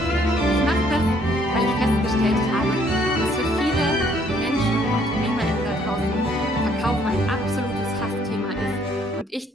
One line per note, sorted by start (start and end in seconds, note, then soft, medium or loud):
0.00 0.10 E1 medium
0.00 0.11 E2 medium
0.00 0.13 E4 medium
0.00 0.35 F4 medium
0.00 1.22 F4 medium
0.00 0.36 B4 medium
0.00 0.39 B4 medium
0.00 0.11 E6 medium
0.10 0.38 D2 medium
0.10 0.39 D2 medium
0.10 0.37 D2 medium
0.10 0.25 F4 medium
0.10 0.25 F6 loud
0.25 0.31 E4 medium
0.25 0.39 E6 medium
0.37 0.66 C2 medium
0.37 0.64 C2 medium
0.37 0.66 D4 medium
0.37 2.00 E4 medium
0.37 1.22 A4 medium
0.37 2.01 C5 medium
0.37 0.66 D6 loud
0.65 0.93 D2 medium
0.65 0.92 D2 medium
0.65 0.94 D2 medium
0.65 0.75 C4 medium
0.65 0.93 C6 loud
0.93 1.21 F1 medium
0.93 1.22 F2 medium
0.93 1.19 F2 medium
0.93 1.09 A3 medium
0.93 1.08 A5 medium
1.07 1.21 B3 medium
1.07 1.22 B5 medium
1.21 1.29 E1 medium
1.21 1.30 E2 medium
1.21 1.48 E2 medium
1.21 1.49 C4 medium
1.21 2.03 G4 medium
1.21 2.04 G4 medium
1.21 1.49 C6 loud
1.49 1.76 C2 medium
1.49 1.77 C2 medium
1.49 1.75 C2 medium
1.49 1.77 B3 medium
1.49 1.77 B5 loud
1.77 2.04 D2 medium
1.77 2.05 D2 medium
1.77 2.03 D2 medium
1.77 1.94 A3 medium
1.77 1.92 A5 loud
1.92 2.07 G3 medium
1.92 1.98 G5 medium
2.03 2.13 C2 medium
2.03 2.31 C2 medium
2.03 2.35 A3 medium
2.03 2.85 E4 medium
2.03 2.18 G4 medium
2.03 2.18 A4 medium
2.03 2.86 C5 medium
2.03 2.33 A5 medium
2.19 2.33 E4 medium
2.19 2.33 G4 medium
2.33 2.41 C2 medium
2.33 2.58 C2 medium
2.33 2.45 B3 medium
2.33 2.47 G4 medium
2.33 2.47 A4 medium
2.33 2.47 B5 loud
2.46 2.62 C4 medium
2.46 2.61 E4 medium
2.46 2.61 G4 medium
2.46 2.62 C6 medium
2.60 2.69 C2 medium
2.60 2.86 C2 medium
2.60 2.76 D4 medium
2.60 2.74 G4 medium
2.60 2.74 A4 medium
2.60 2.75 D6 loud
2.75 2.88 E4 medium
2.75 2.89 E4 medium
2.75 2.89 G4 medium
2.75 2.90 E6 loud
2.86 2.96 D2 medium
2.86 2.97 D2 medium
2.86 3.14 D2 medium
2.86 3.69 F#4 medium
2.86 3.17 F#4 medium
2.86 3.02 F#4 medium
2.86 3.69 A4 medium
2.90 3.02 A4 medium
2.90 3.17 F#6 loud
3.04 3.17 D4 medium
3.04 3.17 F#4 medium
3.16 3.24 D2 medium
3.16 3.42 D2 medium
3.16 3.30 E4 medium
3.16 3.31 F#4 medium
3.16 3.31 A4 medium
3.16 3.31 E6 loud
3.29 3.45 D4 medium
3.33 3.46 F#4 medium
3.33 3.46 D6 medium
3.43 3.52 D2 medium
3.43 3.70 D2 medium
3.43 3.60 E4 medium
3.43 3.58 F#4 medium
3.43 3.58 A4 medium
3.43 3.60 E6 loud
3.58 3.73 D4 medium
3.58 3.73 F#4 medium
3.58 3.74 F#6 medium
3.68 3.80 E1 medium
3.68 4.52 B3 medium
3.68 4.53 E4 medium
3.68 4.54 G4 medium
3.68 4.02 G4 medium
3.73 3.81 E2 medium
3.73 3.98 E2 medium
3.73 3.87 G3 medium
3.73 3.87 G4 medium
3.73 4.02 G6 loud
3.88 4.02 B3 medium
3.88 4.01 E4 medium
4.00 4.08 E1 medium
4.00 4.09 E2 medium
4.00 4.27 E2 medium
4.00 4.16 G3 medium
4.00 4.13 F#4 medium
4.00 4.15 G4 medium
4.00 4.16 F#6 loud
4.14 4.30 B3 medium
4.14 4.20 E4 medium
4.14 4.29 E4 medium
4.14 4.30 E6 medium
4.28 4.37 E1 medium
4.28 4.37 E2 medium
4.28 4.55 E2 medium
4.28 4.43 G3 medium
4.28 4.57 D4 medium
4.28 4.42 G4 medium
4.28 4.57 D6 loud
4.44 4.58 B3 medium
4.44 4.58 E4 medium
4.53 4.65 A1 medium
4.53 4.65 A2 medium
4.53 5.37 A3 medium
4.53 4.86 C#4 medium
4.53 5.37 E4 medium
4.53 5.38 G4 medium
4.58 4.83 A2 medium
4.58 4.71 G3 medium
4.58 4.70 G4 medium
4.58 4.85 C#6 loud
4.71 4.85 A3 medium
4.71 4.85 A4 medium
4.84 4.93 A1 medium
4.84 4.93 A2 medium
4.84 5.11 A2 medium
4.84 5.00 G3 medium
4.84 4.99 B3 medium
4.84 4.99 G4 medium
4.84 4.99 B5 medium
4.98 5.13 A3 medium
4.98 5.13 C#4 medium
4.98 5.13 A4 medium
4.98 5.14 C#6 medium
5.12 5.21 A1 medium
5.12 5.21 A2 medium
5.12 5.39 A2 medium
5.12 5.26 G3 medium
5.12 5.27 B3 medium
5.12 5.26 G4 medium
5.12 5.27 B5 medium
5.25 5.42 A3 medium
5.25 5.40 C#4 medium
5.25 5.41 A4 medium
5.25 5.42 C#6 medium
5.37 5.49 D3 medium
5.37 5.49 E3 medium
5.37 6.22 B3 medium
5.37 6.23 D4 medium
5.37 6.23 G4 medium
5.41 5.50 D2 medium
5.41 5.67 D3 medium
5.41 5.55 D4 medium
5.41 5.54 G4 medium
5.41 5.50 E5 loud
5.56 5.70 B3 medium
5.56 5.70 B4 medium
5.69 5.78 D2 medium
5.69 5.77 D3 medium
5.69 5.96 D3 medium
5.69 5.97 F#3 medium
5.69 5.84 D4 medium
5.69 5.84 G4 medium
5.69 5.98 F#5 medium
5.83 5.98 B3 medium
5.83 5.98 B4 medium
5.97 6.06 D2 medium
5.97 6.06 D3 medium
5.97 6.24 D3 medium
5.97 6.11 G3 medium
5.97 6.11 D4 medium
5.97 6.11 G4 medium
5.97 6.13 G5 medium
6.12 6.25 A3 medium
6.12 6.27 B3 medium
6.12 6.26 B4 medium
6.12 6.27 A5 medium
6.22 6.34 D2 medium
6.22 6.34 D3 medium
6.22 6.54 B3 medium
6.22 7.08 C4 medium
6.22 7.09 D4 medium
6.22 7.10 F#4 medium
6.22 6.40 F#4 medium
6.27 6.53 D3 medium
6.27 6.40 D4 medium
6.27 6.55 B5 medium
6.40 6.55 C4 medium
6.40 6.55 A4 medium
6.55 6.63 D2 medium
6.55 6.63 D3 medium
6.55 6.82 D3 medium
6.55 6.68 A3 medium
6.55 6.70 D4 medium
6.55 6.70 F#4 medium
6.55 6.70 A5 medium
6.69 6.83 G3 medium
6.69 6.84 C4 medium
6.69 6.84 A4 medium
6.69 6.84 G5 medium
6.83 6.92 D2 medium
6.83 6.92 D3 medium
6.83 7.10 D3 medium
6.83 6.90 F#3 medium
6.83 6.97 D4 medium
6.83 6.97 F#4 medium
6.83 6.98 F#5 medium
6.98 7.14 A3 medium
6.98 7.13 C4 medium
6.98 7.13 A4 medium
6.98 7.13 A5 medium
7.09 7.21 G1 medium
7.09 7.20 G2 medium
7.09 8.55 G3 medium
7.09 8.80 B3 medium
7.09 8.80 D4 soft
7.09 7.26 D4 medium
7.09 8.81 G4 soft
7.09 7.26 G4 medium
7.13 7.39 G2 medium
7.13 8.58 G5 medium
7.26 7.41 B3 medium
7.26 7.42 B4 medium
7.40 7.50 G1 medium
7.40 7.50 G2 medium
7.40 7.68 G2 medium
7.40 7.56 D4 medium
7.40 7.56 G4 medium
7.55 7.70 B3 medium
7.55 7.71 B4 medium
7.70 7.79 G1 medium
7.70 7.79 G2 medium
7.70 7.97 G2 medium
7.70 7.83 D4 medium
7.70 7.84 G4 medium
7.84 7.99 B3 medium
7.84 7.99 B4 medium
7.99 8.07 G1 medium
7.99 8.07 G2 medium
7.99 8.26 G2 medium
7.99 8.13 D4 medium
7.99 8.14 G4 medium
8.13 8.28 B3 medium
8.13 8.28 B4 medium
8.27 8.36 G1 medium
8.27 8.36 G2 medium
8.27 8.54 G2 medium
8.27 8.41 D4 medium
8.27 8.41 G4 soft
8.42 8.57 B3 medium
8.42 8.57 B4 medium
8.56 8.65 G1 medium
8.56 8.65 G2 medium
8.56 8.83 G2 medium
8.56 8.73 C4 medium
8.56 8.71 D4 medium
8.56 8.71 G4 medium
8.70 8.85 B3 medium
8.70 9.15 B3 medium
8.70 8.85 B4 medium
8.82 9.21 G2 soft
8.82 9.21 B3 soft
8.82 9.21 D4 soft
8.82 9.11 G4 soft
8.82 9.21 G4 soft
8.82 9.13 D5 soft
8.82 9.12 G5 soft
8.86 9.21 G2 soft
9.12 9.21 E4 soft
9.12 9.21 G4 soft
9.12 9.21 D5 soft
9.12 9.21 G5 soft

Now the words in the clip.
Ich mache das, weil ich festgestellt habe, dass für viele Menschen und UnternehmerInnen da draußen Verkaufen ein absolutes Hassthema ist und ich